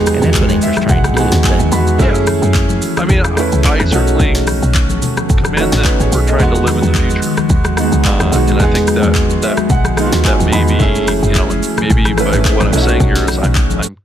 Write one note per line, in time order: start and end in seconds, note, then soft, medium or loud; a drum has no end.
0.00 0.20 E2 loud
0.00 1.95 D#3 medium
0.00 1.16 G#3 loud
0.00 1.95 G#3 medium
0.00 1.17 B3 loud
0.00 1.19 D#4 loud
0.00 1.95 F#4 medium
0.00 2.02 G4 loud
0.00 2.02 G#4 loud
0.07 cross-stick loud
0.07 open hi-hat medium
0.07 high conga medium
0.07 shaker loud
0.22 0.60 E2 loud
0.22 shaker medium
0.34 kick loud
0.34 clap medium
0.34 shaker medium
0.49 high conga medium
0.49 shaker medium
0.62 0.88 E5 medium
0.62 open hi-hat medium
0.62 shaker medium
0.77 cross-stick medium
0.77 high conga medium
0.77 shaker medium
0.89 1.30 B1 loud
0.89 1.15 F#5 medium
0.89 kick loud
0.89 low conga medium
0.89 shaker medium
1.04 cross-stick medium
1.04 high conga medium
1.04 shaker medium
1.16 1.61 G#3 medium
1.16 1.62 B3 medium
1.16 1.63 D#4 medium
1.16 1.63 F#4 loud
1.16 1.43 G#5 medium
1.16 cross-stick loud
1.16 open hi-hat medium
1.16 shaker loud
1.32 1.44 D#2 medium
1.32 snare medium
1.32 high conga soft
1.32 shaker medium
1.44 1.70 G#5 medium
1.44 kick loud
1.44 clap loud
1.44 shaker medium
1.60 1.71 D#2 medium
1.60 high conga medium
1.60 shaker medium
1.71 1.98 E2 loud
1.71 1.94 G#3 medium
1.71 1.95 B3 medium
1.71 1.95 D#4 medium
1.71 1.96 F#4 loud
1.71 1.98 B5 medium
1.71 open hi-hat medium
1.71 shaker medium
1.87 shaker medium
1.98 2.40 F#2 loud
1.98 3.90 E3 medium
1.98 2.87 A3 loud
1.98 3.90 A3 medium
1.98 2.88 C#4 loud
1.98 2.89 E4 loud
1.98 3.90 G#4 medium
1.98 2.89 G#4 loud
1.98 kick loud
1.98 low conga medium
1.98 shaker medium
2.15 shaker medium
2.27 cross-stick loud
2.27 open hi-hat medium
2.27 high conga medium
2.27 shaker loud
2.42 2.80 F#2 loud
2.42 shaker medium
2.54 kick loud
2.54 clap medium
2.54 shaker medium
2.69 high conga medium
2.69 shaker medium
2.82 open hi-hat medium
2.82 shaker medium
2.97 cross-stick medium
2.97 high conga medium
2.97 shaker medium
3.09 3.50 E2 medium
3.09 kick loud
3.09 low conga medium
3.09 shaker medium
3.24 cross-stick loud
3.24 high conga medium
3.24 shaker medium
3.36 3.82 A3 medium
3.36 3.82 C#4 medium
3.36 3.83 E4 medium
3.36 3.84 B4 medium
3.36 cross-stick loud
3.36 open hi-hat medium
3.36 shaker medium
3.52 3.64 C#2 medium
3.52 high conga soft
3.52 shaker medium
3.64 kick loud
3.64 clap loud
3.64 shaker medium
3.80 3.91 E2 medium
3.80 cross-stick loud
3.80 high conga medium
3.80 shaker medium
3.91 4.18 B1 loud
3.91 10.76 D#3 medium
3.91 4.80 A3 medium
3.91 6.37 B3 medium
3.91 4.81 C#4 medium
3.91 4.81 D#4 medium
3.91 4.82 F#4 loud
3.91 6.37 A4 medium
3.91 open hi-hat medium
3.91 shaker loud
4.07 shaker medium
4.19 4.60 B1 loud
4.19 kick loud
4.19 low conga medium
4.19 shaker medium
4.35 snare medium
4.35 shaker medium
4.47 cross-stick loud
4.47 open hi-hat medium
4.47 high conga medium
4.47 shaker loud
4.62 5.00 B1 loud
4.62 shaker soft
4.75 kick loud
4.75 clap medium
4.75 shaker medium
4.89 high conga medium
4.89 shaker medium
5.02 open hi-hat medium
5.02 low conga medium
5.02 shaker medium
5.17 cross-stick medium
5.17 high conga medium
5.17 shaker medium
5.29 5.70 F#1 loud
5.29 kick loud
5.29 low conga medium
5.29 shaker medium
5.44 cross-stick medium
5.44 high conga medium
5.44 shaker medium
5.56 6.02 A3 medium
5.56 6.02 C#4 medium
5.56 6.03 D#4 medium
5.56 5.85 F#4 medium
5.56 cross-stick loud
5.56 open hi-hat medium
5.56 shaker medium
5.72 5.84 A1 medium
5.72 snare medium
5.72 high conga soft
5.72 shaker medium
5.84 6.00 F#4 medium
5.84 5.99 B4 medium
5.84 kick loud
5.84 clap loud
5.84 shaker medium
6.00 6.12 A1 medium
6.00 6.27 G#4 medium
6.00 6.26 C#5 medium
6.00 high conga medium
6.00 shaker medium
6.12 6.38 B1 loud
6.12 open hi-hat medium
6.12 shaker loud
6.27 6.54 A4 medium
6.27 6.54 D#5 medium
6.27 shaker soft
6.38 6.80 E2 loud
6.38 7.28 G#3 loud
6.38 10.76 G#3 medium
6.38 7.28 B3 loud
6.38 7.29 D#4 loud
6.38 10.76 F#4 medium
6.38 7.30 F#4 loud
6.38 kick loud
6.38 low conga medium
6.38 shaker medium
6.55 shaker medium
6.67 cross-stick loud
6.67 open hi-hat medium
6.67 high conga medium
6.67 shaker loud
6.82 7.20 E2 loud
6.82 shaker soft
6.95 kick medium
6.95 clap medium
6.95 shaker medium
7.10 high conga medium
7.10 shaker medium
7.22 open hi-hat medium
7.22 shaker medium
7.37 cross-stick medium
7.37 high conga medium
7.37 shaker medium
7.49 7.90 D#2 medium
7.49 kick loud
7.49 low conga medium
7.49 shaker medium
7.64 cross-stick loud
7.64 high conga medium
7.64 shaker medium
7.76 7.84 F#3 medium
7.76 8.23 B3 medium
7.76 8.23 D#4 medium
7.76 8.24 F#4 medium
7.76 cross-stick loud
7.76 open hi-hat medium
7.76 shaker loud
7.83 8.25 G#3 medium
7.92 8.04 C#2 medium
7.92 high conga soft
7.92 shaker medium
8.05 kick loud
8.05 clap loud
8.05 shaker medium
8.20 8.31 D#2 medium
8.20 cross-stick loud
8.20 high conga medium
8.20 shaker medium
8.31 8.58 B1 loud
8.31 8.55 G#3 medium
8.31 8.55 B3 medium
8.31 8.56 D#4 medium
8.31 8.56 F#4 medium
8.31 open hi-hat medium
8.31 shaker loud
8.48 shaker medium
8.59 9.00 E2 loud
8.59 9.48 G#3 loud
8.59 9.49 B3 loud
8.59 9.49 D#4 loud
8.59 9.50 G#4 loud
8.59 kick loud
8.59 low conga medium
8.59 shaker medium
8.75 snare medium
8.75 shaker medium
8.87 cross-stick loud
8.87 open hi-hat medium
8.87 high conga medium
8.87 shaker loud
9.02 9.40 E2 loud
9.02 shaker soft
9.15 kick loud
9.15 clap medium
9.15 shaker medium
9.30 high conga medium
9.30 shaker medium
9.42 9.68 E5 medium
9.42 open hi-hat medium
9.42 shaker medium
9.57 cross-stick medium
9.57 high conga medium
9.57 shaker medium
9.69 10.10 B1 loud
9.69 10.22 F#5 medium
9.69 kick loud
9.69 low conga medium
9.69 shaker medium
9.84 cross-stick medium
9.84 high conga medium
9.84 shaker medium
9.96 10.42 G#3 medium
9.96 10.43 B3 medium
9.96 10.43 D#4 medium
9.96 10.06 F4 medium
9.96 cross-stick loud
9.96 open hi-hat medium
9.96 shaker loud
10.07 10.47 F#4 medium
10.12 10.24 D#2 medium
10.12 snare medium
10.12 high conga soft
10.12 shaker medium
10.25 10.51 G#5 medium
10.25 kick loud
10.25 clap loud
10.25 shaker medium
10.40 10.52 D#2 medium
10.40 high conga medium
10.40 shaker medium
10.51 10.79 E2 loud
10.51 10.74 G#3 medium
10.51 10.75 B3 medium
10.51 10.76 D#4 medium
10.51 10.76 G#4 loud
10.51 10.78 B5 medium
10.51 open hi-hat medium
10.51 shaker loud
10.68 shaker medium
10.79 11.21 F#1 loud
10.79 12.71 E3 medium
10.79 11.68 A3 loud
10.79 12.71 A3 medium
10.79 11.69 C#4 loud
10.79 11.69 E4 loud
10.79 12.71 G#4 medium
10.79 11.70 G#4 loud
10.79 kick loud
10.79 low conga medium
10.79 shaker medium
10.95 shaker medium
11.08 cross-stick loud
11.08 open hi-hat medium
11.08 high conga medium
11.08 shaker loud
11.23 11.61 F#1 loud
11.23 shaker soft
11.35 kick loud
11.35 clap medium
11.35 shaker medium
11.50 high conga medium
11.50 shaker medium
11.63 open hi-hat soft
11.63 shaker medium
11.78 cross-stick medium
11.78 high conga medium
11.78 shaker medium
11.90 12.31 A1 loud
11.90 kick loud
11.90 low conga medium
11.90 shaker medium
12.04 cross-stick medium
12.04 high conga medium
12.04 shaker medium
12.16 12.62 A3 medium
12.16 12.63 C#4 medium
12.16 12.64 E4 medium
12.16 12.64 B4 loud
12.16 cross-stick loud
12.16 open hi-hat medium
12.16 shaker medium
12.33 12.45 G#1 medium
12.33 high conga soft
12.33 shaker medium
12.45 kick loud
12.45 clap loud
12.45 shaker medium
12.60 12.72 A1 medium
12.60 cross-stick loud
12.60 high conga medium
12.60 shaker medium
12.72 12.99 B1 loud
12.72 13.89 D#3 medium
12.72 13.61 A3 medium
12.72 13.89 B3 medium
12.72 13.61 C#4 medium
12.72 13.62 D#4 medium
12.72 12.81 E4 medium
12.72 13.89 A4 medium
12.72 open hi-hat medium
12.72 shaker loud
12.82 13.66 F#4 loud
12.88 shaker medium
13.00 13.41 B1 loud
13.00 kick loud
13.00 low conga medium
13.00 shaker medium
13.16 snare medium
13.16 shaker medium
13.28 cross-stick loud
13.28 open hi-hat medium
13.28 high conga medium
13.28 shaker loud
13.43 13.81 B1 loud
13.43 shaker soft
13.55 kick medium
13.55 clap medium
13.55 shaker medium
13.70 high conga medium
13.70 shaker medium
13.83 open hi-hat medium
13.83 shaker medium